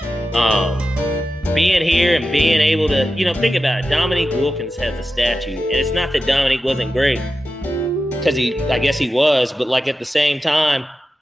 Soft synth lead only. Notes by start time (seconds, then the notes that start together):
3.87 G4
4.18 A4
4.66 B4
5.11 C5
5.29 B4
5.58 A4
7.64 F4
7.96 G4
8.44 A4
8.90 B4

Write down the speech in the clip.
um, being here and being able to, you know, think about it. Dominique Wilkins has a statue, and it's not that Dominique wasn't great because he, I guess he was, but like at the same time,